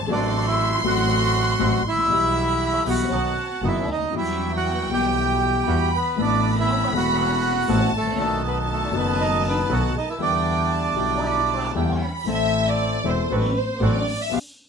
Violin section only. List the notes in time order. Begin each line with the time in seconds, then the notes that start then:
0.09 C6
2.10 B5
3.13 A5
4.14 G5
5.67 B5
6.17 B5
7.69 A5
8.19 A5
10.21 G5
10.72 A5
10.98 G5
11.23 B5
11.50 A5
11.76 G5
12.03 B5
12.30 E5
12.69 D5
13.08 C5
13.33 B4
13.58 C5
13.84 D5
14.22 E5
14.36 F5